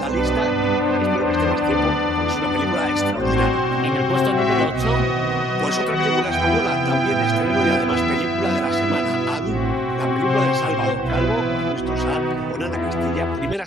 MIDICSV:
0, 0, Header, 1, 2, 480
1, 0, Start_track
1, 0, Key_signature, 1, "minor"
1, 0, Tempo, 780234
1, 14, Time_signature, 4, 2, 24, 8
1, 6733, Tempo, 809717
1, 8266, End_track
2, 0, Start_track
2, 0, Title_t, "Pipe organ"
2, 0, Program_c, 0, 19
2, 12, Note_on_c, 0, 62, 53
2, 13, Note_on_c, 0, 47, 77
2, 15, Note_on_c, 0, 59, 49
2, 16, Note_on_c, 0, 35, 69
2, 16, Note_on_c, 0, 71, 103
2, 217, Note_off_c, 0, 47, 0
2, 219, Note_off_c, 0, 35, 0
2, 247, Note_on_c, 0, 43, 71
2, 455, Note_off_c, 0, 43, 0
2, 482, Note_off_c, 0, 71, 0
2, 489, Note_on_c, 0, 72, 119
2, 492, Note_on_c, 0, 42, 76
2, 594, Note_off_c, 0, 72, 0
2, 609, Note_on_c, 0, 74, 86
2, 698, Note_off_c, 0, 42, 0
2, 714, Note_off_c, 0, 74, 0
2, 729, Note_on_c, 0, 40, 69
2, 730, Note_on_c, 0, 72, 95
2, 936, Note_off_c, 0, 40, 0
2, 936, Note_off_c, 0, 72, 0
2, 972, Note_on_c, 0, 74, 107
2, 975, Note_on_c, 0, 38, 73
2, 1179, Note_off_c, 0, 38, 0
2, 1214, Note_on_c, 0, 40, 69
2, 1419, Note_off_c, 0, 40, 0
2, 1461, Note_on_c, 0, 42, 78
2, 1663, Note_off_c, 0, 42, 0
2, 1700, Note_on_c, 0, 43, 68
2, 1901, Note_off_c, 0, 43, 0
2, 1907, Note_off_c, 0, 74, 0
2, 1909, Note_off_c, 0, 62, 0
2, 1910, Note_off_c, 0, 59, 0
2, 1934, Note_on_c, 0, 72, 113
2, 1935, Note_on_c, 0, 66, 52
2, 1936, Note_on_c, 0, 33, 78
2, 1938, Note_on_c, 0, 45, 77
2, 1938, Note_on_c, 0, 60, 49
2, 2136, Note_off_c, 0, 33, 0
2, 2137, Note_off_c, 0, 45, 0
2, 2179, Note_on_c, 0, 47, 69
2, 2376, Note_off_c, 0, 47, 0
2, 2412, Note_on_c, 0, 48, 78
2, 2611, Note_off_c, 0, 48, 0
2, 2623, Note_off_c, 0, 72, 0
2, 2649, Note_on_c, 0, 76, 106
2, 2650, Note_on_c, 0, 45, 71
2, 2849, Note_off_c, 0, 76, 0
2, 2850, Note_off_c, 0, 45, 0
2, 2858, Note_off_c, 0, 66, 0
2, 2860, Note_off_c, 0, 60, 0
2, 2886, Note_on_c, 0, 66, 55
2, 2887, Note_on_c, 0, 35, 80
2, 2887, Note_on_c, 0, 59, 55
2, 2889, Note_on_c, 0, 75, 98
2, 2892, Note_on_c, 0, 47, 81
2, 3089, Note_off_c, 0, 35, 0
2, 3092, Note_off_c, 0, 47, 0
2, 3126, Note_on_c, 0, 51, 64
2, 3330, Note_off_c, 0, 51, 0
2, 3360, Note_on_c, 0, 54, 77
2, 3568, Note_off_c, 0, 54, 0
2, 3589, Note_off_c, 0, 75, 0
2, 3607, Note_on_c, 0, 78, 111
2, 3609, Note_on_c, 0, 51, 70
2, 3811, Note_off_c, 0, 78, 0
2, 3812, Note_off_c, 0, 51, 0
2, 3825, Note_off_c, 0, 59, 0
2, 3825, Note_off_c, 0, 66, 0
2, 3833, Note_on_c, 0, 52, 81
2, 3836, Note_on_c, 0, 40, 73
2, 3836, Note_on_c, 0, 79, 118
2, 3837, Note_on_c, 0, 59, 53
2, 3838, Note_on_c, 0, 64, 51
2, 4041, Note_off_c, 0, 52, 0
2, 4043, Note_off_c, 0, 40, 0
2, 4089, Note_on_c, 0, 48, 62
2, 4290, Note_off_c, 0, 48, 0
2, 4322, Note_on_c, 0, 45, 81
2, 4528, Note_off_c, 0, 45, 0
2, 4538, Note_off_c, 0, 79, 0
2, 4563, Note_on_c, 0, 42, 66
2, 4563, Note_on_c, 0, 79, 104
2, 4769, Note_off_c, 0, 42, 0
2, 4769, Note_off_c, 0, 79, 0
2, 4810, Note_on_c, 0, 40, 64
2, 4813, Note_on_c, 0, 76, 100
2, 5014, Note_off_c, 0, 40, 0
2, 5057, Note_on_c, 0, 42, 57
2, 5259, Note_off_c, 0, 42, 0
2, 5279, Note_off_c, 0, 76, 0
2, 5292, Note_on_c, 0, 43, 63
2, 5293, Note_on_c, 0, 76, 89
2, 5497, Note_off_c, 0, 43, 0
2, 5534, Note_on_c, 0, 47, 55
2, 5738, Note_off_c, 0, 47, 0
2, 5744, Note_off_c, 0, 59, 0
2, 5745, Note_off_c, 0, 64, 0
2, 5761, Note_off_c, 0, 76, 0
2, 5774, Note_on_c, 0, 45, 63
2, 5774, Note_on_c, 0, 66, 47
2, 5775, Note_on_c, 0, 33, 68
2, 5777, Note_on_c, 0, 60, 43
2, 5977, Note_off_c, 0, 45, 0
2, 5978, Note_off_c, 0, 33, 0
2, 6015, Note_on_c, 0, 47, 56
2, 6217, Note_off_c, 0, 47, 0
2, 6253, Note_on_c, 0, 48, 65
2, 6255, Note_on_c, 0, 72, 101
2, 6455, Note_off_c, 0, 48, 0
2, 6494, Note_on_c, 0, 45, 52
2, 6697, Note_off_c, 0, 45, 0
2, 6706, Note_off_c, 0, 66, 0
2, 6708, Note_off_c, 0, 60, 0
2, 6718, Note_off_c, 0, 72, 0
2, 6742, Note_on_c, 0, 47, 54
2, 6742, Note_on_c, 0, 64, 44
2, 6742, Note_on_c, 0, 71, 90
2, 6743, Note_on_c, 0, 35, 58
2, 6743, Note_on_c, 0, 59, 40
2, 6936, Note_off_c, 0, 35, 0
2, 6936, Note_off_c, 0, 47, 0
2, 6973, Note_on_c, 0, 52, 49
2, 7170, Note_off_c, 0, 52, 0
2, 7189, Note_off_c, 0, 59, 0
2, 7192, Note_off_c, 0, 64, 0
2, 7192, Note_off_c, 0, 71, 0
2, 7201, Note_on_c, 0, 59, 39
2, 7203, Note_on_c, 0, 47, 52
2, 7203, Note_on_c, 0, 66, 69
2, 7204, Note_on_c, 0, 35, 48
2, 7205, Note_on_c, 0, 63, 40
2, 7405, Note_off_c, 0, 35, 0
2, 7405, Note_off_c, 0, 47, 0
2, 7442, Note_on_c, 0, 51, 50
2, 7546, Note_off_c, 0, 63, 0
2, 7550, Note_off_c, 0, 66, 0
2, 7558, Note_on_c, 0, 63, 64
2, 7646, Note_off_c, 0, 51, 0
2, 7662, Note_off_c, 0, 63, 0
2, 7663, Note_off_c, 0, 59, 0
2, 7675, Note_on_c, 0, 59, 39
2, 7676, Note_on_c, 0, 52, 49
2, 7677, Note_on_c, 0, 64, 65
2, 7678, Note_on_c, 0, 40, 45
2, 8151, Note_off_c, 0, 52, 0
2, 8151, Note_off_c, 0, 59, 0
2, 8152, Note_off_c, 0, 40, 0
2, 8161, Note_on_c, 0, 35, 51
2, 8164, Note_on_c, 0, 47, 57
2, 8266, Note_off_c, 0, 35, 0
2, 8266, Note_off_c, 0, 47, 0
2, 8266, Note_off_c, 0, 64, 0
2, 8266, End_track
0, 0, End_of_file